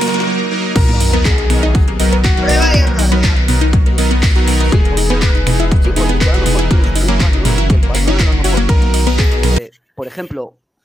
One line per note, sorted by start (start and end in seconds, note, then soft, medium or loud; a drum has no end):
0.00 0.25 C#3 medium
0.00 0.25 E3 medium
0.00 0.25 F#3 medium
0.00 0.14 F#3 medium
0.00 0.25 A#3 medium
0.00 0.14 A#3 medium
0.00 0.07 A#3 loud
0.00 0.26 D#4 medium
0.00 0.14 D#4 medium
0.00 0.25 F#4 medium
0.00 0.24 A#4 loud
0.00 0.14 A#4 medium
0.00 0.26 D#5 medium
0.00 snare loud
0.00 open hi-hat loud
0.00 riser medium
0.08 snare loud
0.14 0.17 A#3 medium
0.14 snare medium
0.14 closed hi-hat soft
0.20 snare medium
0.26 0.39 F#3 medium
0.26 0.39 A#3 medium
0.26 0.39 D#4 medium
0.26 0.39 A#4 medium
0.51 0.63 F#3 medium
0.51 0.63 A#3 medium
0.51 0.63 D#4 medium
0.51 0.63 A#4 medium
0.76 4.70 B1 medium
0.76 4.68 D#3 medium
0.76 4.68 F#3 medium
0.76 0.88 F#3 medium
0.76 6.67 B3 medium
0.76 0.88 B3 medium
0.76 0.81 B3 loud
0.76 0.88 D#4 medium
0.76 4.68 F#4 medium
0.76 4.68 A#4 medium
0.76 0.88 A#4 medium
0.76 1.20 A#4 loud
0.76 0.81 B4 medium
0.76 kick loud
0.76 closed hi-hat medium
0.76 crash loud
0.76 sub drop medium
0.88 0.92 A#3 medium
0.88 0.92 A#4 medium
0.88 closed hi-hat soft
1.00 1.06 D#4 medium
1.00 1.06 D#5 medium
1.00 open hi-hat loud
1.13 1.25 F#3 medium
1.13 1.25 B3 medium
1.13 1.18 B3 loud
1.13 1.25 D#4 medium
1.13 1.25 A#4 loud
1.13 1.18 B4 medium
1.13 closed hi-hat soft
1.25 1.31 B3 medium
1.25 2.15 G#4 loud
1.25 1.31 B4 medium
1.25 kick loud
1.25 clap loud
1.25 closed hi-hat medium
1.38 1.41 D#4 medium
1.38 1.41 D#5 medium
1.38 closed hi-hat soft
1.50 1.55 B2 medium
1.50 1.63 F#3 medium
1.50 1.55 B3 medium
1.50 1.63 B3 medium
1.50 1.63 D#4 medium
1.50 1.63 A#4 medium
1.50 finger snap medium
1.50 open hi-hat medium
1.63 1.68 D#4 loud
1.63 1.68 D#5 medium
1.63 closed hi-hat soft
1.75 1.80 F#3 medium
1.75 1.80 F#4 medium
1.75 kick loud
1.75 closed hi-hat medium
1.88 1.91 A#3 medium
1.88 1.91 A#4 medium
1.88 closed hi-hat soft
2.00 2.12 F#3 medium
2.00 2.12 B3 medium
2.00 2.12 D#4 medium
2.00 2.05 D#4 medium
2.00 2.12 A#4 loud
2.00 2.05 D#5 medium
2.00 open hi-hat loud
2.12 2.18 B3 loud
2.12 2.18 B4 medium
2.12 closed hi-hat soft
2.24 2.30 B3 medium
2.24 4.63 F#4 loud
2.24 2.30 B4 medium
2.24 kick loud
2.24 clap loud
2.24 closed hi-hat medium
2.37 2.71 F#3 medium
2.37 2.71 B3 medium
2.37 2.71 D#4 medium
2.37 2.42 F#4 loud
2.37 2.71 A#4 medium
2.37 2.42 F#5 medium
2.37 closed hi-hat soft
2.49 2.55 B2 loud
2.49 2.55 B3 medium
2.49 open hi-hat loud
2.62 2.67 D#4 loud
2.62 2.67 D#5 medium
2.62 closed hi-hat soft
2.74 2.87 F#3 medium
2.74 2.87 B3 medium
2.74 2.79 B3 loud
2.74 2.87 D#4 medium
2.74 2.87 A#4 medium
2.74 2.79 B4 medium
2.74 kick loud
2.74 closed hi-hat medium
2.87 2.90 A#3 medium
2.87 2.90 A#4 medium
2.87 closed hi-hat soft
2.99 3.04 D#4 medium
2.99 3.04 D#5 medium
2.99 open hi-hat loud
3.12 3.23 F#3 medium
3.12 3.17 B3 loud
3.12 3.23 B3 medium
3.12 3.23 D#4 medium
3.12 3.23 A#4 loud
3.12 3.17 B4 medium
3.12 closed hi-hat soft
3.24 3.29 B3 medium
3.24 3.29 B4 medium
3.24 kick loud
3.24 clap loud
3.24 closed hi-hat medium
3.36 3.39 D#4 medium
3.36 3.39 D#5 medium
3.36 closed hi-hat soft
3.48 3.54 B2 loud
3.48 3.61 F#3 medium
3.48 3.54 B3 medium
3.48 3.61 B3 medium
3.48 3.61 D#4 medium
3.48 3.61 A#4 medium
3.48 open hi-hat medium
3.61 3.66 D#4 loud
3.61 3.66 D#5 medium
3.61 closed hi-hat soft
3.73 3.79 F#3 medium
3.73 3.79 F#4 medium
3.73 kick loud
3.73 closed hi-hat medium
3.86 3.89 A#3 medium
3.86 3.89 A#4 medium
3.86 closed hi-hat soft
3.98 4.11 F#3 medium
3.98 4.11 B3 medium
3.98 4.03 D#4 medium
3.98 4.11 D#4 medium
3.98 4.11 A#4 medium
3.98 4.03 D#5 medium
3.98 open hi-hat loud
4.11 4.16 B3 loud
4.11 4.16 B4 medium
4.11 closed hi-hat soft
4.23 4.28 B3 medium
4.23 4.28 B4 medium
4.23 kick loud
4.23 clap loud
4.23 closed hi-hat medium
4.36 4.69 F#3 medium
4.36 4.69 B3 medium
4.36 4.69 D#4 medium
4.36 4.41 F#4 loud
4.36 4.69 A#4 medium
4.36 4.41 F#5 medium
4.36 closed hi-hat soft
4.48 4.53 B2 loud
4.48 4.53 B3 medium
4.48 open hi-hat loud
4.60 4.65 D#4 loud
4.60 4.65 D#5 medium
4.60 closed hi-hat soft
4.72 6.68 E1 medium
4.72 8.65 E3 medium
4.72 4.85 E3 medium
4.72 6.69 G#3 medium
4.72 4.85 B3 medium
4.72 4.78 B3 loud
4.72 6.69 D#4 medium
4.72 4.85 D#4 medium
4.72 6.69 G#4 medium
4.72 5.17 G#4 loud
4.72 4.85 G#4 medium
4.72 4.78 B4 medium
4.72 kick loud
4.72 closed hi-hat medium
4.85 4.88 A#3 medium
4.85 4.88 A#4 medium
4.85 closed hi-hat soft
4.97 5.03 D#4 medium
4.97 5.03 D#5 medium
4.97 open hi-hat loud
5.10 5.22 E3 medium
5.10 5.22 B3 medium
5.10 5.15 B3 loud
5.10 5.22 D#4 medium
5.10 5.22 G#4 loud
5.10 5.15 B4 medium
5.10 closed hi-hat soft
5.22 5.27 B3 medium
5.22 6.12 B4 medium
5.22 5.27 B4 medium
5.22 kick loud
5.22 clap loud
5.22 closed hi-hat medium
5.35 5.38 D#4 medium
5.35 5.38 D#5 medium
5.35 closed hi-hat soft
5.47 5.52 B2 loud
5.47 5.59 E3 medium
5.47 5.59 B3 medium
5.47 5.52 B3 medium
5.47 5.59 D#4 medium
5.47 5.59 G#4 medium
5.47 finger snap medium
5.47 open hi-hat loud
5.60 5.65 E4 loud
5.60 5.65 E5 medium
5.60 closed hi-hat soft
5.71 5.77 F#3 medium
5.71 5.77 F#4 medium
5.71 kick loud
5.71 closed hi-hat medium
5.84 5.87 A#3 medium
5.84 5.87 A#4 medium
5.84 closed hi-hat soft
5.96 6.09 E3 medium
5.96 6.09 B3 medium
5.96 6.09 D#4 medium
5.96 6.02 D#4 medium
5.96 6.09 G#4 medium
5.96 6.02 D#5 medium
5.96 open hi-hat loud
6.09 6.14 B3 loud
6.09 6.14 B4 medium
6.09 closed hi-hat soft
6.21 6.27 B3 medium
6.21 8.59 B4 loud
6.21 6.27 B4 medium
6.21 kick loud
6.21 clap loud
6.21 closed hi-hat medium
6.34 6.68 E3 medium
6.34 6.68 B3 medium
6.34 6.68 D#4 medium
6.34 6.39 F#4 loud
6.34 6.68 G#4 medium
6.34 6.39 F#5 medium
6.34 closed hi-hat soft
6.46 6.51 B2 loud
6.46 6.51 B3 medium
6.46 open hi-hat loud
6.59 6.64 E4 loud
6.59 6.64 E5 medium
6.59 closed hi-hat soft
6.71 8.67 F#1 loud
6.71 9.58 F#3 medium
6.71 6.83 F#3 medium
6.71 6.76 A#3 loud
6.71 6.83 C#4 medium
6.71 8.67 C#4 medium
6.71 6.83 E4 medium
6.71 9.58 F#4 medium
6.71 6.76 A#4 medium
6.71 6.83 A#4 medium
6.71 kick loud
6.71 closed hi-hat medium
6.84 6.87 A#3 medium
6.84 6.87 A#4 medium
6.84 closed hi-hat soft
6.95 7.01 D#4 medium
6.95 7.01 D#5 medium
6.95 open hi-hat loud
7.08 7.20 F#3 medium
7.08 7.13 A#3 loud
7.08 7.20 C#4 medium
7.08 7.20 E4 medium
7.08 7.20 A#4 medium
7.08 7.13 A#4 medium
7.08 closed hi-hat soft
7.20 7.26 A#3 medium
7.20 7.26 A#4 medium
7.20 kick loud
7.20 clap loud
7.20 closed hi-hat medium
7.33 7.36 D#4 medium
7.33 7.36 D#5 medium
7.33 closed hi-hat soft
7.45 7.50 A#2 loud
7.45 7.58 F#3 medium
7.45 7.50 A#3 medium
7.45 7.58 C#4 medium
7.45 7.58 E4 medium
7.45 7.58 A#4 medium
7.45 open hi-hat medium
7.58 7.63 E4 loud
7.58 7.63 E5 medium
7.58 closed hi-hat soft
7.70 7.75 F#3 medium
7.70 7.75 F#4 medium
7.70 kick loud
7.70 closed hi-hat medium
7.83 7.86 A#3 medium
7.83 7.86 A#4 medium
7.83 closed hi-hat soft
7.95 7.98 A#3 medium
7.95 7.98 A#4 medium
7.95 clap soft
7.95 open hi-hat loud
8.07 8.19 F#3 medium
8.07 8.19 C#4 medium
8.07 8.15 D#4 loud
8.07 8.19 E4 medium
8.07 8.19 C#5 loud
8.07 8.15 D#5 medium
8.07 closed hi-hat soft
8.19 8.28 A#4 medium
8.19 8.28 A#5 medium
8.19 kick loud
8.19 clap loud
8.19 closed hi-hat medium
8.32 8.40 F#3 medium
8.32 8.40 F#4 medium
8.32 closed hi-hat soft
8.44 8.57 F#3 medium
8.44 8.57 C#4 medium
8.44 8.57 E4 medium
8.44 8.47 F#4 loud
8.44 8.57 C#5 medium
8.44 8.47 F#5 medium
8.44 open hi-hat loud
8.57 8.62 A#3 loud
8.57 8.62 A#4 medium
8.57 closed hi-hat soft
8.69 9.58 B1 medium
8.69 9.58 D#3 medium
8.69 8.82 F#3 medium
8.69 9.58 B3 medium
8.69 8.82 B3 medium
8.69 8.74 B3 loud
8.69 8.82 D#4 medium
8.69 9.14 A#4 loud
8.69 8.82 A#4 medium
8.69 8.74 B4 medium
8.69 kick loud
8.69 closed hi-hat medium
8.69 ride medium
8.82 8.85 A#3 medium
8.82 8.85 A#4 medium
8.82 closed hi-hat soft
8.94 8.99 D#4 medium
8.94 8.99 D#5 medium
8.94 open hi-hat loud
8.94 ride medium
9.07 9.18 F#3 medium
9.07 9.12 B3 loud
9.07 9.18 B3 medium
9.07 9.18 D#4 medium
9.07 9.18 A#4 loud
9.07 9.12 B4 medium
9.07 closed hi-hat soft
9.19 9.24 B3 medium
9.19 9.58 G#4 loud
9.19 9.24 B4 medium
9.19 kick loud
9.19 clap loud
9.19 closed hi-hat medium
9.19 ride medium
9.32 9.35 D#4 medium
9.32 9.35 D#5 medium
9.32 closed hi-hat soft
9.43 9.49 B2 loud
9.43 9.56 F#3 medium
9.43 9.49 B3 medium
9.43 9.56 B3 medium
9.43 9.56 D#4 medium
9.43 9.56 A#4 medium
9.43 finger snap medium
9.43 open hi-hat medium
9.43 ride medium